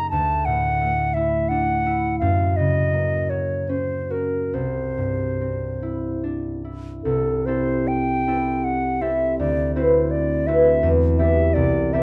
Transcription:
Already playing: F#2 C#3 A#3 D#4 G#4
0.10 D2 A5
0.45 A2 F#5
0.81 A3
1.14 E4 E5
1.49 D4 F#5
1.86 E4
2.19 F#2 F5
2.56 C#3 D#5
2.93 A#3
3.30 F#4 C#5
3.69 C#4 C5
4.10 F#4 A#4
4.54 C2 C5
4.98 G2
5.41 C4
5.83 E4
6.24 D4
6.64 E4
7.04 C2 A4
7.46 C4 E4 G4 A4 C5
7.88 G5
8.27 C4 E4 G4 A4
8.64 F#5
9.01 C4 E4 G4 A4 E5
9.39 D2 D5
9.75 C4 E4 F#4 B4 C5
10.11 D5
10.47 C4 E4 F#4 B4 E5
10.83 E2
11.18 B3 E4 G4 D5 E5
11.54 C2 D5
11.93 B3 E4 G4 D5 E5

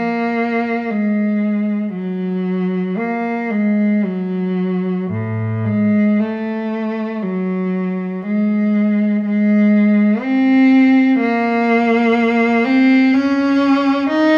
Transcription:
Already playing: A#3
0.90 G#3
1.94 F#3
2.97 A#3
3.51 G#3
4.05 F#3
5.11 A2
5.65 G#3
6.19 A3
7.23 F#3
8.27 G#3
9.25 G#3
10.21 C4
11.21 A#3
12.65 C4
13.13 C#4
14.09 D#4

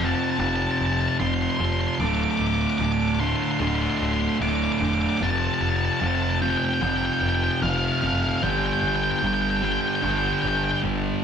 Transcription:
Already playing: F1
0.00 F2 C3 F3
0.07 A5
0.15 A5
0.24 A5
0.30 A5
0.39 F1 F2 C3 F3 A5
0.48 A5
0.56 A5
0.62 A5
0.71 A5
0.78 F1 A5
0.86 A5
0.93 A5
1.00 A5
1.08 A5
1.20 F1 F2 C3 F3 C6
1.27 C6
1.34 C6
1.42 C6
1.51 C6
1.57 F1 F2 C3 F3 C6
1.65 C6
1.73 C6
1.81 C6
1.88 C6
1.95 C6
1.99 D1 D2 A2 D3 D6
2.07 D6
2.15 D6
2.24 D6
2.31 D6
2.38 D1 D6
2.47 D6
2.55 D6
2.62 D6
2.70 D6
2.78 D1 D2 A2 D3 D6
2.85 D6
2.92 D6
3.01 D6
3.08 D6
3.15 D6
3.20 D2 A2 D3 C6
3.28 C6
3.36 C6
3.43 C6
3.51 C6
3.60 D1 D2 A2 D3 C6
3.68 C6
3.75 C6
3.82 C6
3.91 C6
3.97 D1 C6
4.05 C6
4.13 C6
4.21 C6
4.29 C6
4.40 D1 D2 A2 D3 D6
4.49 D6
4.56 D6
4.64 D6
4.72 D6
4.79 E1 D2 A2 D3 D6
4.86 D6
4.94 D6
5.02 D6
5.09 D6
5.18 F1 F2 C3 D6
5.22 F3 A5
5.30 A5
5.38 A5
5.45 A5
5.54 A5
5.61 F1 A5
5.69 A5
5.76 A5
5.85 A5
5.93 A5
6.00 F1 F2 C3 F3 A5
6.07 A5
6.15 A5
6.23 A5
6.31 A5
6.42 F2 C3 F3 G5
6.50 G5
6.58 G5
6.65 G5
6.74 G5
6.81 F1 F2 C3 F3 G5
6.89 G5
6.97 G5
7.05 G5
7.13 G5
7.20 F1 G5
7.29 G5
7.35 G5
7.44 G5
7.52 G5
7.62 F1 F2 C3 F3 F5
7.70 F5
7.78 F5
7.85 F5
7.92 F5
8.01 F#1 F2 C3 F3 F5
8.07 F5
8.15 F5
8.22 F5
8.29 F5
8.37 F5
8.42 G1 G2 D3 G3 G5
8.50 G5
8.58 G5
8.66 G5
8.73 G5
8.81 G1 G5
8.88 G5
8.96 G5
9.04 G5
9.11 G5
9.19 G1 G2 D3 G5
9.23 G3
9.27 G5
9.34 G5
9.42 G5
9.50 G5
9.57 G5
9.62 G2 D3 G3 G5
9.72 G5
9.81 G5
9.88 G5
9.96 G5
10.02 G1 G2 D3 G3 G5
10.11 G5
10.18 G5
10.27 G5
10.33 G5
10.42 G1 G5
10.48 G5
10.57 G5
10.64 G5
10.71 G5
10.83 G1 G2 D3 G3

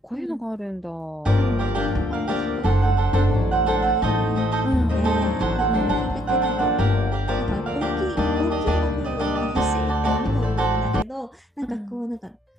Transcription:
1.25 G1 G2 F3 A#3 D4 G4 A#4 D5 F5
1.59 G4 A#4 D5 F5
1.75 F3 A#3 D4 G4 A#4 D5 F5
1.95 D2 D3
2.13 A#4 D5 F5
2.28 F3 A#3 D4 G4 A#4 D5 F5
2.64 F#1 F#3 C4 D4 A4 C5 F#5
2.82 A4 C5 F#5
2.97 D4 A4 C5 F#5
3.13 F#1 C4 D4 A4 C5 F#5
3.33 A1 F#3
3.51 A4 C5 F#5
3.66 C4 D4 A4 C5 F#5
3.82 A4 C5 F#5
4.02 A1 A2 A3 C4 D#4 A4 C5 D#5
4.36 A3 C4 D#4 A4 C5 D#5
4.52 D#4 A4 C5 D#5
4.72 D#2 A2
4.89 A3 C4 D#4 A4 C5 D#5
5.04 D#4 A4 C5 D#5
5.21 F#3 C4 D4
5.40 A1 A2 D4 A4 C5 F#5
5.59 A4 C5 F#5
5.73 F#3 C4 D4 A4 C5 F#5
5.89 A1 D4 A4 C5 F#5
6.10 A1 A2
6.27 F#3 C4 D4 A4 C5 F#5
6.42 D4 A4 C5 F#5
6.59 F3 A#3 D4 A4 C5 F#5
6.78 G1 G2 G4 A#4 D5 F5
7.12 G4 A#4 D5 F5
7.28 F3 A#3 D4 G4 A#4 D5 F5
7.48 D2 D3
7.66 A#4 D5 F5
7.81 F3 A#3 D4 G4 A#4 D5 F5
8.17 D#2 D#3 G3 A#3 D4 G4 D5 D#5
8.35 G4 D5 D#5
8.50 D4 G4 D5 D#5
8.66 D#2 G3 A#3 D4 G4 D5 D#5
8.86 C#2 A#2
9.04 G4 D5 D#5
9.19 G3 A#3 D4 G4 D5 D#5
9.35 G4 D5 D#5
9.55 D2 D3 A3 C4 F#4 A4 C5 D5
9.88 F#4 A4 C5 D5
10.04 A3 C4 F#4 A4 C5 D5
10.25 A1 A2
10.43 A4 C5 D5
10.57 A3 C4 F#4 A4 C5 D5
10.93 A1 D3 A3 C4 F#4 A4 C5 D5

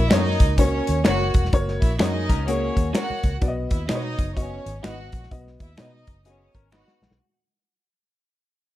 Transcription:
0.10 F#2 A3 C#4 D#4 F#4 A#4 C#5 D#5, finger snap, snare, closed hi-hat
0.17 A#3
0.40 C#2, kick, closed hi-hat
0.58 A#3 C#4 F#4 C#5, kick, closed hi-hat
0.87 D#2, closed hi-hat
1.04 F#1 A#3 C#4 F#4 A#4 C#5 F#5, finger snap, snare, closed hi-hat
1.34 E1, kick, closed hi-hat
1.45 snare
1.53 F#1 A#3 F#4 C#5, kick, closed hi-hat
1.68 snare
1.81 A#1 E4 E5, kick, closed hi-hat
1.99 F#2 A#3 C#4 D#4 F#4 G#4 A#4 C#5 D#5, finger snap, snare, closed hi-hat
2.29 C#2 C#4 A#4, kick, closed hi-hat
2.46 A#3 C#4 F#4 G#4 C#5, closed hi-hat
2.77 D#2, kick, closed hi-hat
2.93 A#3 C#4 F#4 A#4 C#5 F#5, finger snap, snare, closed hi-hat
3.10 muted fingered electric bass stroke
3.23 C#2, kick, closed hi-hat
3.41 B1 B3 F#4 D5, kick, closed hi-hat
3.48 D#5
3.71 D#2 E4 E5, kick, closed hi-hat
3.88 B2 B3 D#4 F#4 B4 D#5, finger snap, snare, closed hi-hat
3.95 C#5
4.19 F#1, kick, closed hi-hat
4.36 B3 C#4 F#4 C#5 D#5, kick, closed hi-hat
4.66 G#1, closed hi-hat
4.83 G#1 B3 D#4 F#4 B4 D#5 F#5, finger snap, snare, closed hi-hat
5.12 A#1, kick, closed hi-hat
5.23 snare
5.31 B1 B3 F#4 D#5, kick, closed hi-hat
5.47 snare
5.60 D#2 E4 E5, kick, closed hi-hat
5.78 B2 B3 D#4 F#4 B4 C#5 D#5, finger snap, snare, closed hi-hat
5.84 D#5
6.07 F#1, kick, closed hi-hat
6.25 B3 C#4 F#4 G#4 C#5 D#5, closed hi-hat
6.55 G#1 C#4 A#4, kick, closed hi-hat
6.72 B3 D#4 F#4 B4 D#5 F#5, finger snap, snare
6.88 snare
7.02 A#1, snare
7.10 B1, snare

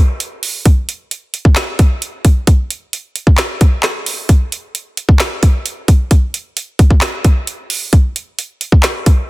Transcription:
0.20 closed hi-hat
0.43 open hi-hat
0.66 kick, closed hi-hat
0.89 closed hi-hat
1.11 closed hi-hat
1.34 closed hi-hat
1.45 kick
1.56 snare, clap, closed hi-hat
1.79 kick, closed hi-hat
2.02 closed hi-hat
2.25 kick, closed hi-hat
2.47 kick, closed hi-hat
2.70 closed hi-hat
2.93 closed hi-hat
3.16 closed hi-hat
3.27 kick
3.38 snare, clap, closed hi-hat
3.61 kick, closed hi-hat
3.83 cross-stick, snare, clap, closed hi-hat
4.06 open hi-hat
4.29 kick, closed hi-hat
4.52 closed hi-hat
4.75 closed hi-hat
4.97 closed hi-hat
5.09 kick
5.20 snare, clap, closed hi-hat
5.43 kick, closed hi-hat
5.66 closed hi-hat
5.88 kick, closed hi-hat
6.11 kick, closed hi-hat
6.34 closed hi-hat
6.57 closed hi-hat
6.79 kick, closed hi-hat
6.90 kick
7.01 snare, clap, closed hi-hat
7.24 kick, closed hi-hat
7.47 closed hi-hat
7.70 open hi-hat
7.93 kick, closed hi-hat
8.16 closed hi-hat
8.39 closed hi-hat
8.61 closed hi-hat
8.72 kick
8.83 snare, clap, closed hi-hat
9.06 kick, closed hi-hat

